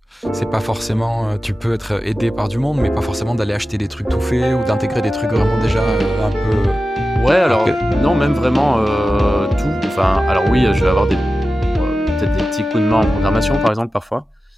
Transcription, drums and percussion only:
5.36 kick, ride
5.67 kick, ride
5.88 snare, ride
6.00 snare, hi-hat pedal, ride
6.32 ride
6.52 kick, ride
6.64 kick, ride
6.96 ride
7.16 kick
7.27 snare, hi-hat pedal, ride
7.60 ride
7.80 ride
7.92 kick, ride
8.23 ride
8.43 snare, ride
8.55 snare, hi-hat pedal, ride
8.87 ride
9.07 ride
9.19 kick, ride
9.51 kick, ride
9.82 snare, hi-hat pedal, ride
10.03 kick
10.15 ride
10.35 ride
10.47 kick, ride
10.78 kick, ride
10.99 snare, ride
11.11 snare, hi-hat pedal, ride
11.42 ride
11.62 kick, ride
11.75 kick, ride
12.07 ride
12.27 kick
12.38 snare, hi-hat pedal, ride
12.71 ride
12.91 ride
13.02 kick, ride
13.35 ride
13.54 ride

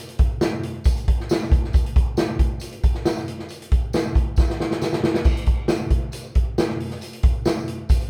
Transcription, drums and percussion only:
0.09 closed hi-hat
0.19 kick, closed hi-hat
0.41 snare, tambourine
0.63 closed hi-hat
0.84 kick, closed hi-hat, tambourine
0.97 closed hi-hat
1.08 kick, closed hi-hat
1.20 snare
1.29 snare, tambourine
1.42 snare
1.52 kick, closed hi-hat
1.64 snare
1.73 kick, closed hi-hat, tambourine
1.86 closed hi-hat
1.96 kick, closed hi-hat
2.17 snare, tambourine
2.39 kick, closed hi-hat
2.60 closed hi-hat, tambourine
2.72 closed hi-hat
2.83 kick, closed hi-hat
2.94 snare
3.05 snare, tambourine
3.17 snare
3.28 closed hi-hat
3.39 snare
3.49 closed hi-hat, tambourine
3.62 closed hi-hat
3.72 kick, closed hi-hat
3.93 snare, tambourine
4.15 kick, closed hi-hat
4.36 kick, snare, tambourine
4.50 snare
4.60 snare
4.71 snare
4.81 snare, tambourine
4.93 snare
5.04 snare
5.14 snare
5.24 kick, crash, tambourine
5.37 closed hi-hat
5.46 kick, closed hi-hat
5.68 snare, tambourine
5.90 kick, closed hi-hat
6.12 closed hi-hat, tambourine
6.35 kick, closed hi-hat
6.58 snare, tambourine
6.69 snare
6.80 open hi-hat
6.91 snare
7.01 closed hi-hat, tambourine
7.13 closed hi-hat
7.23 kick, closed hi-hat
7.45 snare, tambourine
7.68 closed hi-hat
7.89 kick, closed hi-hat, tambourine
8.01 closed hi-hat

